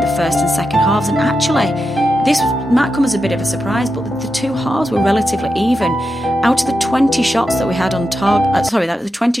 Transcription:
Already playing: D2 F5
0.24 G5
0.31 D3
0.35 F5
0.73 A2 A5
1.13 D3 E5
1.54 F3 F5
1.96 D3 G5
2.39 C2 A5
2.83 C3
3.24 A2
3.66 C3
4.11 C4
4.54 C3
4.96 E2 G5
5.38 E3 G5
5.81 B2 B5
6.23 E3 G5
6.66 G3 G5
7.08 E3
7.47 C2 E5
7.87 C3 E5
8.26 G2 G5

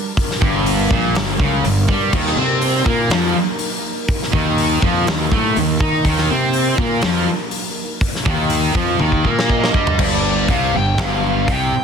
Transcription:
Already playing: G3 D4 A#4
0.17 kick, open hi-hat
0.31 snare
0.42 G1 G2, kick
0.66 open hi-hat
0.91 A#1 A#2, kick
1.15 G1 G2, snare, open hi-hat
1.39 C#2 C#3, kick
1.64 G1 G2, open hi-hat
1.88 G2 G3, kick
2.12 D#2 D#3 A#3 D#4, kick, crash
2.26 snare
2.37 C3 C4
2.62 open hi-hat
2.86 A#2 A#3, kick
3.10 F2 F3, snare, open hi-hat
3.59 open hi-hat
4.08 kick, open hi-hat
4.22 snare
4.33 D#2 D#3, kick
4.58 open hi-hat
4.82 F2 F3, kick
5.07 D#2 D#3, snare, open hi-hat
5.32 A2 A3, kick
5.56 D#2 D#3, open hi-hat
5.80 D#3 D#4, kick
6.05 D#2 D#3, kick, open hi-hat
6.18 snare
6.31 C3 C4
6.53 open hi-hat
6.78 A#2 A#3, kick
7.01 F2 F3, snare, open hi-hat
7.51 open hi-hat
8.01 kick, open hi-hat
8.15 snare
8.26 D#2 D#3, kick
8.50 open hi-hat
8.75 F2 F3, kick
8.99 D#2 D#3, high tom
9.12 kick
9.25 A#2 A#3, kick
9.39 snare
9.50 D#5, kick
9.64 snare
9.74 G2 G3, kick
9.87 floor tom
9.99 G1 G2 D5, kick, crash
10.48 C2 C3 F5, kick, open hi-hat
10.74 G1 G2 G5
10.98 G1 G2, kick, snare, open hi-hat
11.02 F5
11.48 C2 C3, kick, open hi-hat
11.52 G5

